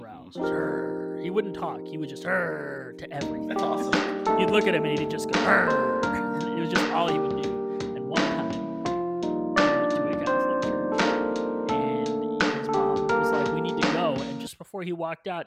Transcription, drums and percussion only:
3.21 kick, closed hi-hat
3.59 closed hi-hat
3.92 finger snap, snare, closed hi-hat
4.26 closed hi-hat
4.48 kick
4.61 closed hi-hat
4.97 kick, closed hi-hat
5.33 finger snap, snare, closed hi-hat
5.70 closed hi-hat
6.03 kick, closed hi-hat
6.41 closed hi-hat
6.75 finger snap, snare, closed hi-hat
7.08 closed hi-hat
7.31 kick
7.43 kick, closed hi-hat
7.80 kick, closed hi-hat
8.16 finger snap, snare, closed hi-hat
8.50 kick, closed hi-hat
8.86 kick, closed hi-hat
9.23 closed hi-hat
9.57 finger snap, snare, closed hi-hat
9.90 closed hi-hat
10.13 kick
10.26 closed hi-hat
10.62 kick, closed hi-hat
10.98 finger snap, snare, closed hi-hat
11.36 closed hi-hat
11.69 kick, closed hi-hat
12.06 closed hi-hat
12.40 finger snap, snare, closed hi-hat
12.73 closed hi-hat
12.96 kick, closed hi-hat
13.09 kick, closed hi-hat
13.33 snare
13.46 kick, closed hi-hat
13.69 closed hi-hat
13.81 finger snap, snare, closed hi-hat
14.16 kick, open hi-hat

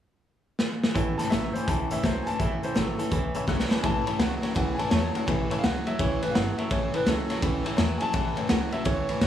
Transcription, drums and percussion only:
0.59 snare
0.84 snare
0.96 kick, closed hi-hat
1.19 snare, closed hi-hat
1.32 snare, closed hi-hat
1.56 closed hi-hat
1.68 kick, closed hi-hat
1.91 closed hi-hat
2.04 kick, snare, closed hi-hat
2.27 closed hi-hat
2.39 kick, closed hi-hat
2.63 closed hi-hat
2.76 snare, closed hi-hat
2.99 closed hi-hat
3.11 kick, closed hi-hat
3.35 closed hi-hat
3.48 kick, snare
3.60 snare
3.71 snare
3.84 kick, ride
4.07 ride
4.20 snare, ride
4.43 snare, ride
4.56 kick, ride
4.79 ride
4.91 snare, ride
5.15 ride
5.28 kick, ride
5.51 ride
5.64 snare, ride
5.87 ride
5.99 kick, ride
6.23 ride
6.35 snare, ride
6.58 ride
6.71 kick, ride
6.94 ride
7.07 snare, ride
7.30 snare, ride
7.42 kick, ride
7.66 ride
7.78 snare, ride
8.01 ride
8.14 kick, ride
8.37 ride
8.49 snare, ride
8.72 ride
8.85 kick, ride
9.09 ride
9.21 kick, snare, ride

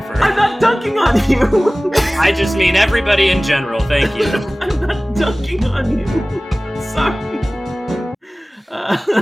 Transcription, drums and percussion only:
0.14 kick, closed hi-hat, low conga
0.38 closed hi-hat
0.60 closed hi-hat, high conga
0.84 closed hi-hat
1.05 kick, cross-stick, closed hi-hat
1.28 closed hi-hat
1.51 open hi-hat
1.75 closed hi-hat, high conga
1.97 kick, closed hi-hat, low conga
2.20 closed hi-hat
2.42 closed hi-hat, low conga
2.66 closed hi-hat
2.88 kick, cross-stick, closed hi-hat
3.12 closed hi-hat
3.34 kick, closed hi-hat
3.79 kick, closed hi-hat, low conga
4.02 closed hi-hat
4.25 closed hi-hat, high conga
4.48 closed hi-hat
4.70 kick, cross-stick, closed hi-hat
4.93 closed hi-hat
5.15 open hi-hat
5.38 closed hi-hat, high conga
5.61 kick, closed hi-hat, low conga
5.84 closed hi-hat
6.05 closed hi-hat, low conga
6.29 closed hi-hat
6.51 kick, cross-stick, closed hi-hat
6.75 closed hi-hat
6.97 kick, closed hi-hat
7.20 closed hi-hat
7.42 kick, closed hi-hat, low conga
7.65 closed hi-hat
7.88 closed hi-hat, high conga

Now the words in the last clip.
For I'm not dunking on you. I just mean everybody in general. Thank you. I'm not dunking on you. I'm sorry. Uh,